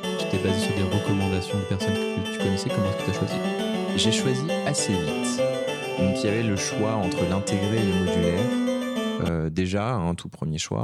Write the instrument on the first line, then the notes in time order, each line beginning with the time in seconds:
harpsichord
0.03 F#3 A4
0.19 E3
0.33 D3 F#4
0.48 A3
0.62 G3 G4
0.77 F#3
0.91 E3 A4
1.06 D3
1.20 G4
1.50 B4
1.80 A3 A4
1.95 G4
2.25 A4
2.40 G3 B4
2.69 F#3 C#5
2.85 E3
2.99 D3 D5
3.15 E3
3.30 F#3 E5
3.44 G3
3.59 A3 F#5
3.74 F#3
3.88 G3
4.04 A3
4.18 G3 D5
4.49 G3 C5
4.78 D3 B4
4.93 A4
5.07 B2 G4
5.23 D5
5.38 C3 C5
5.53 B4
5.68 D3 A4
5.83 G4
5.97 C3
6.27 E3
6.57 D3 D5
6.72 C3
7.03 D3
7.17 E3 C5
7.48 F#3 B4
7.63 A4
7.77 G3 G4
7.92 A4
8.07 A3 B4
8.23 C5
8.37 B3 D5
8.52 B4
8.67 C5
8.82 D5
8.96 A3 D5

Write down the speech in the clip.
tu t'es basé sur des recommandations de personnes que tu connaissais? Comment est-ce que tu as choisi? J'ai choisi assez vite. Donc il y avait le choix entre l'intégré et le modulaire. Euh, déjà, un tout premier choix.